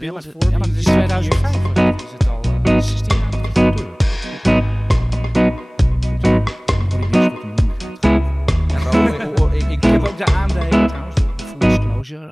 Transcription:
0.41 G#1, kick, closed hi-hat
0.64 closed hi-hat
0.86 F#1 F#3 B3 D#4, closed hi-hat
1.09 closed hi-hat
1.32 F#1, kick, cross-stick, closed hi-hat
1.53 muted clean electric guitar stroke, closed hi-hat
1.76 F#3 B3 D#4, closed hi-hat
1.99 closed hi-hat
2.21 kick, closed hi-hat
2.44 B1, closed hi-hat
2.65 G#1 F#3 B3 D#4, closed hi-hat
2.88 closed hi-hat
3.10 G#1, kick, cross-stick, closed hi-hat
3.33 muted clean electric guitar stroke, closed hi-hat
3.56 G1 F#3 B3 D#4, closed hi-hat
3.78 closed hi-hat
4.00 kick, closed hi-hat, crash
4.22 closed hi-hat
4.45 G#1 F#3 B3 D#4, closed hi-hat
4.90 A#1, kick, cross-stick, closed hi-hat
5.12 muted clean electric guitar stroke, closed hi-hat
5.35 F#3 B3 D#4, closed hi-hat
5.79 B1, kick, closed hi-hat
6.03 closed hi-hat
6.24 G#1 F#3 B3 D#4, closed hi-hat
6.47 cross-stick
6.68 F#1, kick, cross-stick, closed hi-hat
6.91 closed hi-hat
7.13 F#3 B3 D#4, closed hi-hat
7.58 kick, closed hi-hat
7.80 closed hi-hat
8.03 C#2 G#3 B3 E4, closed hi-hat
8.48 D#2, kick, cross-stick, closed hi-hat
8.70 muted clean electric guitar stroke, closed hi-hat
8.92 G#3 B3 E4, closed hi-hat
9.37 C#2, kick, closed hi-hat
9.61 closed hi-hat
9.83 B1 G#3 B3 E4, closed hi-hat
10.06 cross-stick
10.27 C#2, kick, cross-stick, closed hi-hat
10.49 muted clean electric guitar stroke, closed hi-hat
10.71 G#3 B3 E4, closed hi-hat
11.17 kick, closed hi-hat
11.39 closed hi-hat
11.61 G#1 F#3 B3 D#4, closed hi-hat

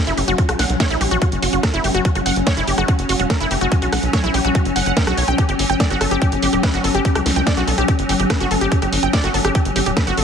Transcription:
Already playing: F#3 C#4
0.07 F#1 E4, closed hi-hat
0.17 F#1 G4, open hi-hat
0.28 F#1 F#4, closed hi-hat
0.38 F#4, kick, closed hi-hat
0.49 B1 F#4, cross-stick, closed hi-hat
0.59 B1 F#5, snare, open hi-hat
0.70 B1, closed hi-hat
0.80 C#5, kick, snare, closed hi-hat
0.90 A#1 E4, closed hi-hat
1.01 A#1 G4, open hi-hat
1.11 A#1 F#4, closed hi-hat
1.22 F#4, kick, closed hi-hat
1.32 F#1, closed hi-hat
1.42 F#1 F#4, open hi-hat
1.53 F#1 F#4, closed hi-hat
1.63 A#4, kick, cross-stick, snare, closed hi-hat
1.74 F#1 E4, closed hi-hat
1.84 F#1 G4, open hi-hat
1.95 F#1 F#4, closed hi-hat
2.05 F#4, kick, closed hi-hat
2.15 F#1 F#4, cross-stick, closed hi-hat
2.26 F#1 F#5, open hi-hat
2.36 F#1, closed hi-hat
2.47 C#5, kick, snare, closed hi-hat
2.57 F#1 E4, closed hi-hat
2.67 F#1 G4, open hi-hat
2.78 F#1 F#4, cross-stick, closed hi-hat
2.88 F#4, kick, closed hi-hat
2.99 F#1, closed hi-hat
3.09 F#1 F#4, open hi-hat
3.20 E1 F#4, closed hi-hat
3.30 A#4, kick, cross-stick, snare, closed hi-hat
3.40 F#1 E4, closed hi-hat
3.51 F#1 G4, open hi-hat
3.61 F#1 F#4, closed hi-hat
3.72 F#4, kick, closed hi-hat
3.82 B1 F#4, closed hi-hat
3.92 B1 F#5, cross-stick, snare, open hi-hat
4.03 B1, closed hi-hat
4.13 C#5, kick, snare, closed hi-hat
4.24 A#1 E4, closed hi-hat
4.34 A#1 G4, open hi-hat
4.45 A#1 F#4, cross-stick, closed hi-hat
4.55 F#4, kick, closed hi-hat
4.65 F#1, closed hi-hat
4.76 F#1 F#5, open hi-hat
4.86 F#1 F#5, closed hi-hat
4.97 A#4, kick, snare, closed hi-hat
5.07 B1 F#4, cross-stick, closed hi-hat
5.17 B1 C#5, open hi-hat
5.28 B1 G5, closed hi-hat
5.38 G4, kick, cross-stick, closed hi-hat
5.49 G1 G4, closed hi-hat
5.59 G1, open hi-hat
5.70 G1 G5, closed hi-hat
5.80 D5, kick, snare, closed hi-hat
5.90 G1 F#4, closed hi-hat
6.01 G1 A4, cross-stick, open hi-hat
6.11 G1 G4, closed hi-hat
6.22 G4, kick, closed hi-hat
6.32 G1, closed hi-hat
6.42 G1 G4, open hi-hat
6.53 D1 G4, cross-stick, closed hi-hat
6.63 B4, kick, snare, closed hi-hat
6.74 G1 F#4, closed hi-hat
6.84 G1 A4, open hi-hat
6.95 G1 G4, closed hi-hat
7.05 G4, kick, closed hi-hat
7.15 C#2 G4, cross-stick, closed hi-hat
7.26 C#2, snare, open hi-hat
7.36 C#2 G5, closed hi-hat
7.47 D5, kick, snare, closed hi-hat
7.57 B1 F#4, closed hi-hat
7.68 B1 A4, open hi-hat
7.78 B1 G4, closed hi-hat
7.88 G4, kick, closed hi-hat
7.99 G1, closed hi-hat
8.09 G1 G4, open hi-hat
8.20 G1 G4, closed hi-hat
8.30 B4, kick, cross-stick, snare, closed hi-hat
8.40 G1 F#4, closed hi-hat
8.51 G1 A4, open hi-hat
8.61 G1 G4, closed hi-hat
8.72 G4, kick, closed hi-hat
8.82 G1 G4, cross-stick, closed hi-hat
8.92 G1, open hi-hat
9.03 G1 G5, closed hi-hat
9.13 D5, kick, snare, closed hi-hat
9.24 G1 F#4, closed hi-hat
9.34 G1 A4, open hi-hat
9.45 G1 G4, cross-stick, closed hi-hat
9.55 G4, kick, closed hi-hat
9.65 G1, closed hi-hat
9.76 G1 G4, open hi-hat
9.86 D1 G4, closed hi-hat
9.97 B4, kick, cross-stick, snare, closed hi-hat
10.07 G1 F#4, closed hi-hat
10.17 G1 A4, open hi-hat

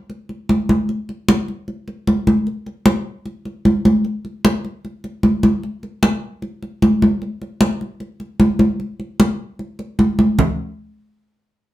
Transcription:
0.10 high conga
0.29 high conga
0.49 high conga
0.69 high conga
0.89 high conga
1.09 high conga
1.28 high conga
1.48 high conga
1.68 high conga
1.88 high conga
2.07 high conga
2.27 high conga
2.47 high conga
2.66 high conga
2.86 high conga
3.25 high conga
3.45 high conga
3.65 high conga
3.85 high conga
4.05 high conga
4.25 high conga
4.45 high conga
4.65 high conga
4.85 high conga
5.04 high conga
5.23 high conga
5.43 high conga
5.63 high conga
5.83 high conga
6.03 high conga
6.42 high conga
6.63 high conga
6.82 high conga
7.02 high conga
7.22 high conga
7.42 high conga
7.61 high conga
7.81 high conga
8.00 high conga
8.20 high conga
8.40 high conga
8.59 high conga
8.80 high conga
9.00 high conga
9.20 high conga
9.59 high conga
9.79 high conga
9.99 high conga
10.19 high conga
10.39 low conga

